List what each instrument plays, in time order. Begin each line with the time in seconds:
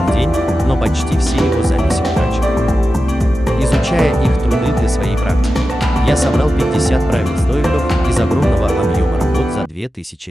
Already playing: grand piano D3 F5 G5 A5
0.07 log drum bass E2, grand piano E3 E4 G4 D5, analog synth pad E3 B3 D4 G4 F#5, kick, high agogo, shaker
0.22 shaker
0.33 grand piano E3 E4 G4 D5, high agogo, shaker
0.48 log drum bass E2, shaker
0.59 kick, low woodblock, shaker
0.86 log drum bass D2, shaker
1.00 high agogo, shaker
1.12 kick, shaker
1.26 snare, shaker
1.37 log drum bass E2, grand piano E3 E4 G4 B4, cross-stick, snare, high agogo, shaker
1.52 cross-stick, shaker
1.64 kick, low woodblock, shaker
1.78 log drum bass D2, grand piano C#5 E5, high agogo, shaker
1.90 log drum bass E2, grand piano D5 F#5, cross-stick, shaker
2.05 grand piano E5 G5, cross-stick, snare, shaker
2.16 log drum bass A1, grand piano A3 E4 G4 C5, analog synth pad A3 C4, kick, high agogo, shaker
2.31 shaker
2.42 grand piano A3 E4 G4 D5, high agogo, shaker
2.57 log drum bass A1, shaker
2.68 kick, low woodblock, shaker
2.83 shaker
2.95 log drum bass C2, shaker
3.08 high agogo, shaker
3.21 kick, shaker
3.35 shaker
3.47 log drum bass A1, grand piano A4 C5, cross-stick, high agogo, shaker
3.61 grand piano B4 D5, shaker
3.73 log drum bass A1, grand piano C5 E5, kick, clap, low woodblock, shaker
3.87 grand piano E5 G5, high agogo, shaker
3.98 log drum bass B1, grand piano B2 B3 A4 D5, analog synth pad B3 D4, cross-stick, shaker
4.13 log drum bass C2, shaker
4.25 log drum bass B1, kick, high agogo, shaker
4.39 shaker
4.51 grand piano B2 B3 A4 E5, high agogo, shaker
4.66 log drum bass B1, shaker
4.77 kick, low woodblock, shaker
4.91 shaker
5.03 log drum bass A1, shaker
5.17 high agogo, shaker
5.29 kick, shaker
5.44 snare, shaker
5.56 log drum bass B1, cross-stick, snare, high agogo, shaker
5.70 grand piano F#5 A5, cross-stick, shaker
5.82 grand piano G#5 B5, kick, clap, low woodblock, shaker
5.96 log drum bass B1, grand piano F#5 A5, high agogo, shaker
6.07 log drum bass D2, grand piano D3 C4 F4 D5, analog synth pad D3 C4 F4 E5, cross-stick, shaker
6.22 cross-stick, snare, shaker
6.34 log drum bass D2, kick, high agogo, shaker
6.48 shaker
6.60 grand piano D3 C4 F4 A4, high agogo, shaker
6.74 log drum bass D2, shaker
6.85 kick, low woodblock, shaker
7.00 shaker
7.12 log drum bass E2, shaker
7.26 high agogo, shaker
7.38 kick, shaker
7.52 shaker
7.64 log drum bass D2, grand piano D3 C4 F4 C5, cross-stick, high agogo, shaker
7.79 shaker
7.90 log drum bass D2, kick, clap, low woodblock, shaker
8.05 high agogo, shaker
8.16 log drum bass E2, cross-stick, shaker
8.31 log drum bass F2, shaker
8.42 log drum bass E2, grand piano E3 B3 G4 D5, analog synth pad E3 B3 D4 G4 F#5, kick, high agogo, shaker
8.57 shaker
8.68 grand piano E3 B3 G4 A4, high agogo, shaker
8.76 grand piano B4
8.83 log drum bass E2, shaker
8.94 kick, low woodblock, shaker
9.21 log drum bass C2, shaker
9.35 high agogo, shaker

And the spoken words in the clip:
в день, но почти все его записи утрачены. Изучая их труды для своей практики, я собрал 50 правил стоиков из огромного объема работ за 2000